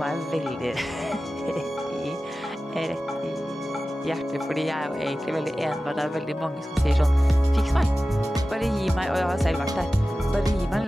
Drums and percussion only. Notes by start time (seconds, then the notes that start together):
0.07 shaker
0.21 shaker
0.34 shaker
0.46 low woodblock, shaker
0.60 shaker
0.73 shaker
0.86 shaker
0.99 shaker
1.12 low woodblock, shaker
1.25 shaker
1.38 shaker
1.52 shaker
1.65 shaker
1.77 low woodblock, shaker
1.91 shaker
1.94 shaker
1.97 shaker
2.00 shaker
2.04 shaker
2.08 shaker
2.11 shaker
2.14 shaker
2.18 shaker
2.31 shaker
2.44 low woodblock, shaker
2.57 shaker
2.84 shaker
2.96 shaker
3.08 low woodblock, shaker
3.22 shaker
3.36 shaker
3.48 shaker
3.62 shaker
3.75 low woodblock, shaker
3.88 shaker
4.02 shaker
4.14 shaker
4.28 shaker
4.40 low woodblock, shaker
4.54 shaker
4.67 shaker
4.81 shaker
4.93 shaker
5.06 low woodblock, shaker
5.19 shaker
5.33 shaker
5.46 shaker
5.60 shaker
5.72 low woodblock, shaker
5.99 shaker
6.13 shaker
6.77 kick, closed hi-hat, shaker
6.91 closed hi-hat, low woodblock, shaker
7.04 shaker
7.17 shaker
7.22 shaker
7.26 kick, closed hi-hat, shaker
7.31 shaker
7.36 shaker
7.40 closed hi-hat, shaker
7.45 shaker
7.57 low woodblock, shaker
7.70 closed hi-hat, shaker
7.83 kick, closed hi-hat
7.96 closed hi-hat, shaker
8.11 shaker
8.23 closed hi-hat, shaker
8.35 kick, cross-stick, closed hi-hat, shaker
8.49 closed hi-hat, shaker
8.62 shaker
8.75 closed hi-hat, shaker
8.88 kick, closed hi-hat, low woodblock, shaker
9.01 closed hi-hat, shaker
9.16 shaker
9.29 shaker
9.41 kick, closed hi-hat, shaker
9.54 closed hi-hat, low woodblock, shaker
9.67 cross-stick, shaker
9.80 closed hi-hat, shaker
9.92 kick, closed hi-hat, shaker
10.07 shaker
10.20 low woodblock, shaker
10.28 shaker
10.32 closed hi-hat
10.46 kick, cross-stick, closed hi-hat, shaker
10.59 closed hi-hat, shaker
10.72 shaker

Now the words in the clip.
meg veldig rett i, rett i hjertet, fordi jeg er jo egentlig veldig enig med at det er veldig mange som sier sånn Fiks meg! Mm. Bare gi meg Og jeg har selv vært der. Mm. Bare gi meg en